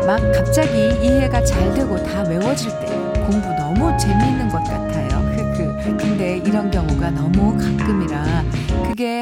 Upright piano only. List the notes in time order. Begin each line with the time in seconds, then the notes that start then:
Already playing: C3 F3 G#3 C4 D#4 E4 F4
0.19 C3 F3 G#3 E4
0.28 F4
1.54 F#3 G#3 C#4 F4
2.87 F#3 G#3 C#4 F4
3.15 F#3 G#3 C#4 F#4
3.77 F#3 G#3 C#4 F#4
4.21 F#3 A3 C4 D#4
5.84 F3 G#3 C4 D#4
6.45 F3 G#3 C4 F4
7.35 F3 G#3 C4 F4
8.69 F#3 G#3 C#4 F4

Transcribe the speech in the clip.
막 갑자기 이해가 잘 되고 다 외워질 때 공부 너무 재미있는 것 같아요. 흐흐. 근데 이런 경우가 너무 가끔이라 그게